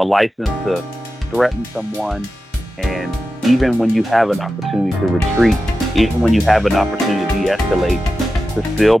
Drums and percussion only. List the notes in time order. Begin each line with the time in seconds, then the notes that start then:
0.46 kick, ride
0.76 hi-hat pedal, ride
0.92 ride
1.05 ride
1.22 kick
1.34 hi-hat pedal, ride
1.52 kick
1.65 ride
1.94 hi-hat pedal, ride
2.11 kick
2.24 ride
2.54 kick, hi-hat pedal, ride
2.83 kick, ride
3.13 kick, hi-hat pedal, ride
3.43 snare, ride
3.60 kick
3.73 hi-hat pedal, ride
3.89 ride
4.03 snare
4.32 hi-hat pedal, high tom
4.49 high tom
4.62 mid tom
4.92 floor tom, hi-hat pedal
5.08 floor tom
5.22 kick, crash
5.39 snare
5.52 kick, hi-hat pedal, ride
5.68 kick, ride
5.80 snare, hi-hat pedal, ride
5.98 kick, snare
6.10 hi-hat pedal, ride
6.28 ride
6.40 hi-hat pedal, ride
6.70 snare, hi-hat pedal, ride
7.00 snare, hi-hat pedal, ride
7.17 snare
7.29 kick, snare, hi-hat pedal, ride
7.46 ride
7.59 kick, hi-hat pedal, ride
7.77 snare
7.89 kick, hi-hat pedal, ride
8.06 kick, ride
8.19 snare, hi-hat pedal, ride
8.36 kick, snare
8.49 hi-hat pedal, ride
8.65 snare, ride
8.77 hi-hat pedal, ride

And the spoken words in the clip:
a license to threaten someone, and even when you have an opportunity to retreat, even when you have an opportunity to de-escalate, to still